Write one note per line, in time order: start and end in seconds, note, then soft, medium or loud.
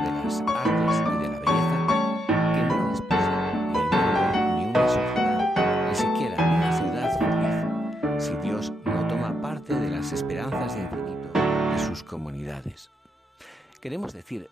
0.00 0.17 D2 medium
0.00 0.17 D3 medium
0.00 0.43 A4 medium
0.00 0.43 F#5 medium
0.00 0.34 A5 loud
0.24 0.46 F#3 medium
0.24 0.47 A3 medium
0.24 0.47 D4 medium
0.47 0.65 C#5 medium
0.47 0.65 C#6 loud
0.65 1.00 A1 loud
0.65 1.00 A2 loud
0.65 0.87 B4 medium
0.65 0.88 B5 loud
0.88 1.05 C#5 medium
0.88 1.06 C#6 loud
1.05 1.28 F#3 medium
1.05 1.29 A3 medium
1.05 1.29 D4 medium
1.05 1.45 D5 medium
1.05 1.45 D6 medium
1.47 1.82 E1 medium
1.47 1.82 E2 loud
1.47 1.86 C#5 medium
1.47 1.86 A5 medium
1.47 1.86 C#6 loud
1.88 2.11 G3 medium
1.88 2.11 A3 medium
1.88 2.12 C#4 medium
1.88 2.67 C#5 medium
1.88 2.67 A5 medium
1.88 2.66 C#6 loud
2.29 2.64 A1 loud
2.29 2.64 A2 loud
2.70 2.93 G3 medium
2.70 2.93 A3 medium
2.70 2.93 C#4 medium
2.70 3.09 B4 medium
2.70 3.09 B5 loud
3.11 3.46 F#1 loud
3.11 3.46 F#2 loud
3.11 3.71 A4 medium
3.11 3.71 F#5 medium
3.11 3.71 A5 loud
3.53 3.75 F#3 medium
3.53 3.75 A3 medium
3.53 3.76 D4 medium
3.74 3.92 B4 medium
3.74 3.93 B5 loud
3.92 4.27 F#1 loud
3.92 4.27 F#2 loud
3.92 4.14 A4 loud
3.92 4.15 A5 loud
4.15 4.33 G4 medium
4.15 4.34 G5 loud
4.33 4.56 F#3 medium
4.33 4.56 A3 medium
4.33 4.57 D4 medium
4.33 4.72 F#4 medium
4.33 4.66 F#5 loud
4.75 5.10 B1 loud
4.75 5.10 B2 loud
4.75 5.14 D#4 medium
4.75 5.13 B4 medium
4.75 5.14 D#5 loud
5.16 5.39 F#3 medium
5.16 5.39 A3 medium
5.16 5.39 B3 medium
5.16 5.38 F#4 medium
5.16 5.39 F#5 loud
5.39 5.56 G4 medium
5.39 5.57 G5 loud
5.56 5.91 F#1 loud
5.56 5.91 F#2 loud
5.56 5.95 F#4 medium
5.56 5.95 D#5 medium
5.56 5.89 F#5 loud
5.98 6.21 F#3 medium
5.98 6.21 A3 medium
5.98 6.21 B3 medium
5.98 6.36 A4 medium
5.98 6.30 A5 loud
6.38 6.73 E1 medium
6.38 6.73 E2 loud
6.38 6.60 G#4 medium
6.38 6.61 G#5 loud
6.62 7.01 F#4 medium
6.62 7.01 F#5 loud
6.80 7.02 E3 medium
6.80 7.03 B3 medium
6.80 7.03 D4 medium
7.03 7.42 G4 medium
7.03 7.42 E5 medium
7.03 7.42 G5 medium
7.20 7.56 A1 loud
7.20 7.56 A2 loud
7.44 8.00 E4 medium
7.44 8.00 E5 medium
7.62 7.85 G3 medium
7.62 7.85 A3 medium
7.62 7.86 C#4 medium
8.03 8.38 D2 medium
8.03 8.38 D3 medium
8.03 8.44 D4 medium
8.03 10.90 A4 medium
8.03 10.89 D5 medium
8.45 8.68 F#3 medium
8.45 8.68 A3 medium
8.45 8.68 D4 medium
8.86 9.21 A1 medium
8.86 9.22 A2 medium
9.28 9.51 F#3 soft
9.28 9.51 A3 soft
9.28 9.51 D4 soft
9.70 10.05 D2 medium
9.70 10.05 D3 medium
10.11 10.42 C#2 medium
10.11 10.42 C#3 medium
10.52 10.83 B1 medium
10.52 10.83 B2 medium
10.94 11.24 C#2 medium
10.94 11.24 C#3 medium
11.35 11.81 D2 loud
11.35 11.82 A2 loud
11.35 11.82 F#3 loud
11.35 11.82 A3 loud
11.35 11.82 D4 loud
11.35 11.82 F#4 loud